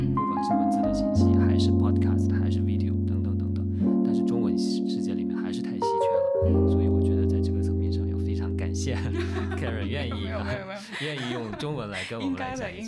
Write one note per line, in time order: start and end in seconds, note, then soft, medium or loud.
0.00 0.11 F1 medium
0.00 0.45 G#3 medium
0.00 0.45 C4 medium
0.00 0.47 C#4 medium
0.00 0.47 F4 medium
0.17 0.35 C6 medium
0.37 0.49 G#5 medium
0.49 1.15 G#3 medium
0.49 1.16 C4 soft
0.49 1.17 C#4 soft
0.49 1.18 D#4 medium
0.49 0.81 F5 medium
0.83 0.99 G1 medium
0.83 1.14 D#5 medium
1.15 3.78 F#2 medium
1.15 3.79 G#3 medium
1.15 3.80 A#3 medium
1.19 3.81 C#4 medium
1.19 3.81 F4 medium
3.80 5.78 G3 medium
3.80 5.79 A#3 medium
3.80 5.80 C#4 medium
3.87 5.81 F4 medium
5.82 6.01 G4 soft
5.82 6.00 A#4 medium
5.82 6.14 A#5 medium
6.01 6.15 A#4 medium
6.01 6.13 C#5 medium
6.14 6.34 C5 medium
6.14 6.46 C#5 medium
6.35 6.53 G4 soft
6.35 6.67 A#4 medium
6.42 10.48 F2 medium
6.42 10.51 G#3 medium
6.48 10.54 C4 medium
6.48 10.57 D#4 medium
6.54 10.60 G4 medium